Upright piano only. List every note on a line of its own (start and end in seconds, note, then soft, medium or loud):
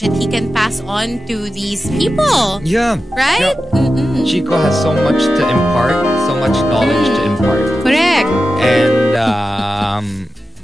0.03 1.88 F2 soft
0.03 1.88 C3 soft
0.03 1.88 G#3 soft
0.03 1.88 D#4 soft
0.03 1.88 G4 medium
1.84 3.70 D2 soft
1.84 3.71 D3 soft
1.90 3.73 F3 soft
1.90 3.74 C4 soft
1.95 3.75 G#4 soft
3.12 3.35 G5 soft
3.28 3.55 F5 soft
3.43 3.66 D5 soft
3.58 3.81 C5 soft
3.72 4.12 C2 medium
3.72 4.12 C3 medium
4.18 4.50 A#3 soft
4.18 4.50 C4 soft
4.18 4.50 D#4 soft
4.63 5.03 G1 medium
5.09 5.41 A#3 soft
5.09 5.41 C4 soft
5.09 5.42 D#4 soft
5.55 5.95 F2 medium
6.01 6.33 G#3 soft
6.01 6.33 D#4 soft
6.01 6.33 F4 soft
6.46 6.86 C2 medium
6.92 7.24 G#3 soft
6.92 7.25 D#4 soft
6.92 7.25 F4 medium
7.39 7.78 C2 medium
7.84 8.16 A#3 soft
7.84 8.17 C4 soft
7.84 8.17 D#4 soft
8.30 8.70 G1 medium
8.75 9.07 A#3 soft
8.75 9.08 C4 soft
8.75 9.08 D#4 soft